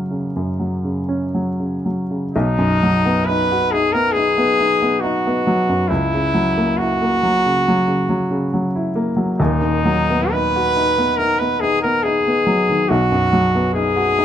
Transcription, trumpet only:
2.33 D#4
3.26 B4
3.72 G#4
3.92 A#4
4.12 G#4
5.00 F#4
5.88 E4
6.77 F#4
9.37 D#4
10.31 B4
11.17 A#4
11.39 B4
11.60 G#4
11.82 A#4
12.03 G#4
12.88 F#4
13.74 G#4

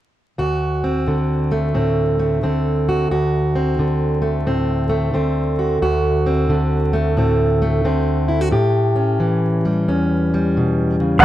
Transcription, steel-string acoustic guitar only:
0.38 D2 F#4
0.84 C4
1.08 D3
1.52 A3
1.74 A2 C4
2.19 A3
2.43 D3 C4
2.89 F#4
3.11 D2 F#4
3.55 C4
3.79 D3
4.22 A3
4.47 A2 C4
4.89 A3
5.13 D3 C4
5.59 F#4
5.82 D2 F#4
6.26 C4
6.50 D3
6.93 A3
7.17 A2 C4
7.62 A3
7.85 D3 C4
8.28 E4
8.41 F#4
8.51 A2 G4
8.96 C#4
9.20 E3
9.65 G3
9.88 E2 C#4
10.34 G3
10.57 B2
11.00 C#3

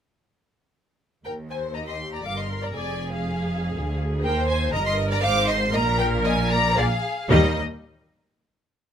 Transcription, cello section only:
1.25 D#2
2.26 G2
2.75 F2
3.75 D2
4.24 D#2
4.74 G2
5.23 G#2
5.74 A#2
6.78 A#2
7.30 D#3

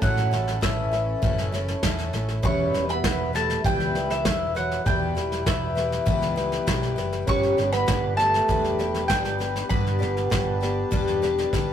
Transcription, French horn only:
0.02 F#3
0.64 E3
2.44 C#4
2.89 B3
3.34 A3
3.65 G3
4.11 E3
4.55 F#3
4.85 G3
5.46 E3
7.27 C#4
7.73 B3
8.17 A3
9.07 G3
9.67 B3

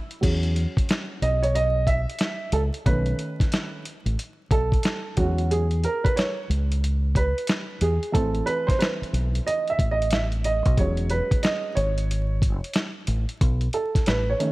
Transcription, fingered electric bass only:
0.23 E2
1.22 B1
2.52 C#2
2.86 B1
4.06 A1
4.51 B1
5.17 E2
6.49 C#2
7.81 E2
8.15 A1
9.02 muted fingered electric bass stroke
9.13 B1
9.79 A1
10.66 B1
10.78 E1
11.76 G#1
13.08 A1
13.41 B1
14.07 A1

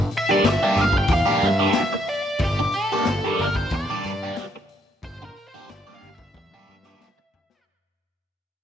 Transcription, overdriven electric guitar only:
0.29 G3 A#3 D4 G4
0.48 muted overdriven electric guitar stroke
0.63 G3 A#3 D4 G4
1.12 muted overdriven electric guitar stroke
1.26 G3 A#3 D4 G4
1.59 G3 A#3 D4 G4
1.93 muted overdriven electric guitar stroke
2.59 muted overdriven electric guitar stroke
2.93 G3 A#3 D4 G4
3.08 muted overdriven electric guitar stroke
3.24 G3 A#3 D4 G4
3.73 muted overdriven electric guitar stroke
3.90 G3 A#3 D4 G4
4.23 G3 A#3 D4 G4
4.55 muted overdriven electric guitar stroke
5.23 muted overdriven electric guitar stroke
5.55 G3 A#3 D4 G4
5.71 muted overdriven electric guitar stroke
5.87 G3 A#3 D4 G4
6.37 muted overdriven electric guitar stroke
6.54 G3 A#3 D4 G4
6.85 G3 A#3 D4 G4
7.18 muted overdriven electric guitar stroke

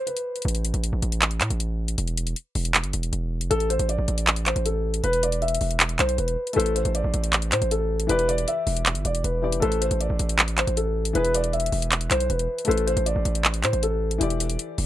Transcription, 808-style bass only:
0.45 A1
0.74 A1
0.93 A1
1.02 A1
1.41 A2
1.50 A1
1.98 E1
2.55 E1
2.84 G1
2.94 E1
3.13 E1
3.41 F1
3.51 A1
3.79 A1
3.98 A1
4.08 A1
4.56 A1
5.04 E1
5.61 E1
5.99 B1
6.18 E1
6.57 A1
6.85 A1
7.04 A1
7.14 A1
7.52 A2
7.62 A1
8.09 E1
8.67 E1
8.95 G1
9.05 E1
9.24 E1
9.53 F1
9.62 A1
9.91 A1
10.10 A1
10.19 A1
10.67 A1
11.15 E1
11.72 E1
12.11 B1
12.30 E1
12.68 A1
12.97 A1
13.16 A1
13.25 A1
13.63 A2
13.73 A1
14.21 E1
14.78 E1

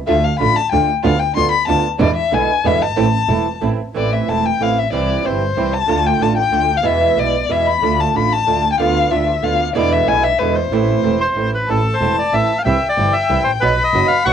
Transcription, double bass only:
0.08 D2
0.41 A1
0.73 D2
1.05 D2
1.37 D2
1.69 D2
2.00 E2
2.32 B1
2.65 E2
2.80 G1
2.96 A1
3.29 E1
3.63 A1
3.95 A1
4.28 E1
4.61 A1
4.93 C2
5.26 G1
5.57 C2
5.88 D2
6.20 A1
6.52 D2
6.84 E2
7.17 B1
7.49 E2
7.83 D2
8.15 A1
8.48 D2
8.80 D2
9.12 D2
9.44 D2
9.76 E2
10.08 B1
10.41 E2
10.71 A1
11.04 E1
11.36 A1
11.68 A1
12.01 E1
12.33 A1
12.66 C2
12.98 G1
13.30 C2
13.45 A1
13.62 B1
13.94 F#1
14.26 B1

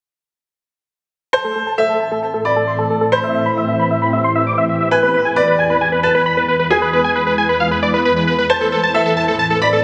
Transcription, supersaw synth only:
1.33 A5
1.44 A4
1.55 A4
1.67 A5
1.78 A4
1.89 A4
2.00 A5
2.11 A4
2.23 A5
2.34 A4
2.45 B5
2.56 A4
2.67 C6
2.79 A4
2.90 A4
3.01 A4
3.12 B5
3.24 E5
3.35 E5
3.46 B5
3.57 E5
3.68 E5
3.79 B5
3.91 E5
4.02 B5
4.13 E5
4.24 C6
4.35 E5
4.47 D6
4.58 E5
4.69 E5
4.80 E5
4.92 G#5
5.03 B4
5.14 B4
5.25 G#5
5.36 B4
5.47 B4
5.59 G#5
5.70 B4
5.81 G#5
5.92 B4
6.04 A5
6.15 B4
6.26 B5
6.37 B4
6.48 B4
6.59 B4
6.71 G#5
6.82 B4
6.93 B4
7.04 G#5
7.16 B4
7.27 B4
7.38 G#5
7.49 B4
7.60 F5
7.71 B4
7.83 D5
7.94 B4
8.05 B4
8.16 B4
8.27 B4
8.38 B4
8.50 A5
8.61 A4
8.72 A4
8.83 A5
8.94 A4
9.06 A4
9.17 A5
9.28 A4
9.39 A5
9.50 A4
9.61 B5
9.73 A4

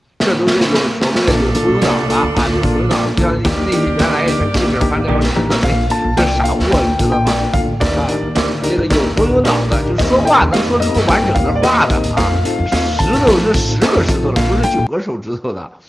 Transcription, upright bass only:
1.27 A#1
1.68 A#1
1.82 C2
2.22 D2
2.36 D2
2.63 A#1
3.17 D2
3.45 D#2
3.85 D#2
3.99 D2
4.39 G2
4.54 D#2
4.81 D2
5.08 A#1
5.35 A1
5.63 A#1
6.04 A#1
6.18 C2
6.59 D2
6.72 D2
6.99 A#1
7.54 D2
7.81 D#2
8.22 D#2
8.35 D2
8.76 G2
8.90 D#2
9.17 D2
9.45 A#1
9.72 D2
9.99 D#2
10.40 D#2
10.54 F2
10.95 G2
11.09 G2
11.36 D#2
11.90 D#2
12.17 F2
12.59 F2
12.72 D#2
13.13 F2
13.27 F3
13.54 A2
13.81 muted upright bass stroke
13.95 F2
14.09 F3
14.36 A#1
14.78 A#1

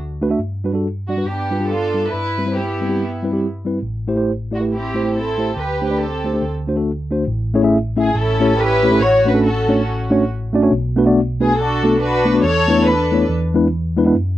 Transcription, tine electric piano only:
Already playing: D2 D3
0.21 A3 D4 F#4 B4
0.30 A3 D4 F#4 E5
0.38 G2
0.64 G3 D4 F#4 B4
0.73 G3 D4 F#4 A4
1.09 G3 D4 F#4 D5
1.17 G3 D4 F#4 B4
1.25 G2
1.51 G3 D4 F4 B4
1.59 G3 D4 F4 G4
1.94 G3 D4 F4 A4
2.13 G2
2.38 G3 C4 E4 B4
2.46 G3 C4 E4 C5
2.81 G3 C4 E4 B4
2.88 G3 C4 E4 G4
3.23 G3 C4 E4 B4
3.32 G3 C4 E4 G4
3.65 G3 C4 E4 B4
3.83 A1 A2
4.08 A3 E4 G4 C5
4.16 A3 E4 G4 C5
4.51 A3 E4 G4 D5
4.60 A3 E4 G4 B4
4.94 A3 E4 G4 C5
5.03 A3 E4 G4 C5
5.38 A3 E4 G4 C5
5.56 D2 D3
5.81 A3 D4 G4 C5
5.90 A3 D4 G4 D5
6.24 A3 D4 G4 C5
6.33 A3 D4 G4 C5
6.41 D2 D3
6.67 A3 D4 F#4 C5
6.76 A3 D4 F#4 A4
7.11 A3 D4 F#4 C5
7.27 A1 A2
7.54 A3 C#4 E4 G#4 C#5
7.62 A3 C#4 E4 G#4 E5
7.97 A3 C#4 E4 G#4 E5
8.15 A1 A2
8.40 A3 C#4 E4 G4 C#5
8.83 A3 C#4 E4 G4 C#5
8.90 A3 C#4 E4 G4 A4
8.99 A1 A2
9.25 A3 C#4 D4 F#4 C#5
9.33 A3 C#4 D4 F#4 A4
9.68 A3 C#4 D4 F#4 C#5
10.10 A3 C#4 D4 F#4 C#5
10.53 A3 C#4 D4 F#4 D5
10.62 A3 C#4 D4 F#4 C#5
10.71 B1 B2
10.96 A3 B3 D4 F#4 B4
11.05 A3 B3 D4 F#4 D5
11.40 A3 B3 D4 F#4 B4
11.83 A3 B3 D4 F#4 A4
12.25 A3 B3 D4 F#4 B4
12.33 A3 B3 D4 F#4 B4
12.42 E2 E3
12.68 A3 B3 D4 E4 B4
12.77 A3 B3 D4 E4 C#5
13.12 A3 B3 D4 E4 C#5
13.29 E2 E3
13.54 G#3 B3 D4 E4 B4
13.97 G#3 B3 D4 E4 B4
14.05 G#3 B3 D4 E4 B4
14.15 F#2

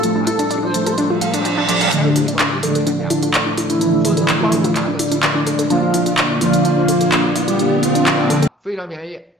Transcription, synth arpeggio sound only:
0.16 D4
0.27 E4
0.39 D4
0.51 D4
0.63 D4
0.74 A4
0.87 A4
0.98 D4
1.10 F4
1.22 F5
1.34 D4
1.45 D4
1.57 D4
1.69 D5
1.81 F5
2.05 D4
2.16 E4
2.28 D4
2.40 D4
2.52 D4
2.63 A4
2.76 A4
2.87 D4
2.99 F4
3.10 E4
3.23 F4
3.46 D4
3.58 E4
3.70 D4
3.81 D4
3.94 D4
4.05 A4
4.17 A4
4.29 D4
4.41 F4
4.52 E4
4.64 F4
4.88 D4
5.00 E4
5.12 D4
5.23 D4
5.35 D4
5.47 A4
5.59 A4
5.70 D4
5.82 F4
5.94 E4
6.06 F4
6.30 D4
6.41 E4
6.53 D4
6.65 D4
6.77 D4
6.89 A4
7.01 A4
7.12 D4
7.24 F4
7.36 E4
7.48 F4
7.71 D4
7.83 E4
7.95 D4
8.06 D4
8.19 D4
8.30 A4
8.42 A4

